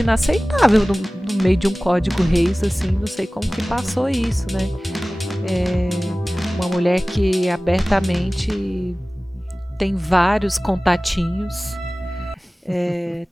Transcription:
0.00 0.57 D2 loud
0.00 2.85 B3 medium
0.00 2.85 F#4 medium
0.00 8.53 B4 medium
0.00 2.85 D5 medium
0.05 kick loud
0.23 closed hi-hat medium
0.33 open hi-hat medium
0.58 0.93 B1 medium
0.58 closed hi-hat medium
0.69 snare medium
0.76 snare loud
0.94 closed hi-hat medium
1.04 snare soft
1.29 closed hi-hat medium
1.40 snare medium
1.47 kick loud
1.65 closed hi-hat medium
1.75 open hi-hat medium
2.00 2.37 B1 medium
2.11 snare medium
2.18 snare loud
2.36 2.88 D2 medium
2.36 closed hi-hat medium
2.46 snare medium
2.64 open hi-hat medium
2.71 kick medium
2.81 snare soft
2.89 3.06 E2 loud
2.89 8.53 E4 medium
2.89 8.53 G4 medium
2.89 kick loud
3.07 closed hi-hat medium
3.17 open hi-hat medium
3.42 3.77 E2 medium
3.42 closed hi-hat medium
3.52 snare medium
3.60 snare loud
3.78 4.15 F#2 medium
3.78 closed hi-hat medium
3.88 snare medium
4.13 4.76 B1 loud
4.13 closed hi-hat medium
4.24 snare soft
4.31 kick loud
4.49 closed hi-hat medium
4.59 open hi-hat medium
4.85 5.22 E2 medium
4.85 closed hi-hat medium
4.95 snare medium
5.02 snare loud
5.20 5.65 G2 medium
5.20 closed hi-hat medium
5.30 snare medium
5.48 open hi-hat medium
5.56 kick medium
5.56 open hi-hat soft
5.66 6.26 G2 loud
5.66 snare medium
5.74 kick loud
5.91 closed hi-hat medium
6.02 open hi-hat medium
6.27 6.61 E2 medium
6.27 closed hi-hat medium
6.37 snare soft
6.42 snare medium
6.44 snare loud
6.62 closed hi-hat medium
6.72 snare medium
6.98 closed hi-hat medium
7.08 snare medium
7.15 kick loud
7.33 closed hi-hat medium
7.43 open hi-hat medium
7.51 closed hi-hat soft
7.69 8.16 E2 medium
7.79 snare medium
7.86 snare loud
8.04 closed hi-hat medium
8.14 8.49 B1 medium
8.14 snare medium
8.32 open hi-hat medium
8.40 kick medium
8.40 open hi-hat soft
8.50 snare medium
8.57 12.34 B1 medium
8.57 12.34 B3 medium
8.57 12.34 F#4 medium
8.57 12.34 B4 medium
8.57 12.34 D5 medium
8.57 12.34 E5 medium

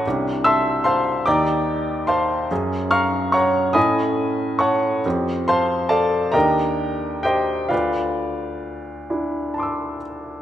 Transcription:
0.07 1.23 C2 soft
0.07 1.23 D4 soft
0.07 1.23 G4 soft
0.44 0.82 E5 medium
0.44 0.83 A5 medium
0.44 0.82 C6 medium
0.44 0.85 E6 medium
0.84 1.23 C5 soft
0.84 1.23 F5 soft
0.84 1.23 A5 soft
0.84 1.25 C6 medium
1.26 2.47 D#2 soft
1.26 2.47 D#4 soft
1.26 2.47 G4 soft
1.26 2.05 D5 soft
1.26 2.05 G5 soft
1.26 2.05 A#5 soft
1.26 2.08 D6 medium
2.07 2.48 C5 soft
2.07 2.47 F5 soft
2.07 2.47 A5 soft
2.07 2.50 C6 medium
2.51 3.73 F#2 soft
2.51 3.73 C#4 soft
2.51 3.73 G#4 soft
2.91 3.32 F5 medium
2.91 3.32 A#5 soft
2.91 3.31 C#6 medium
2.91 3.34 F6 medium
3.32 3.73 C#5 soft
3.32 3.73 F#5 soft
3.32 3.73 A#5 soft
3.32 3.75 C#6 medium
3.73 5.00 A2 soft
3.73 5.00 C#4 soft
3.73 5.00 A4 soft
3.73 4.56 D#5 soft
3.73 4.55 G#5 soft
3.73 4.56 B5 soft
3.73 4.59 D#6 medium
4.59 5.01 C#5 soft
4.59 5.02 F#5 soft
4.59 5.02 A5 soft
4.59 5.04 C#6 medium
5.06 6.31 F2 soft
5.06 6.31 C4 soft
5.06 6.31 G4 soft
5.48 5.88 C5 medium
5.48 5.88 F5 soft
5.48 5.88 A5 soft
5.48 5.90 C6 medium
5.89 6.31 A4 soft
5.89 6.31 D5 soft
5.89 6.31 F5 soft
5.89 6.34 A5 medium
6.32 7.67 D#2 soft
6.32 7.67 D4 soft
6.32 7.23 G4 soft
6.32 7.21 A#4 soft
6.32 7.20 D#5 soft
6.32 7.21 G5 soft
6.32 7.24 A#5 medium
7.23 7.68 G4 soft
7.23 7.68 C5 soft
7.23 7.68 D#5 soft
7.23 7.71 G5 medium
7.69 10.41 D2 soft
7.69 9.96 F4 soft
7.69 9.97 B4 soft
7.69 9.97 D5 soft
7.69 10.00 F5 soft
9.10 10.41 D4 soft
9.10 10.41 E4 soft
9.54 10.41 A5 soft
9.54 10.41 C6 soft
9.60 10.41 D6 soft
9.60 10.41 E6 soft

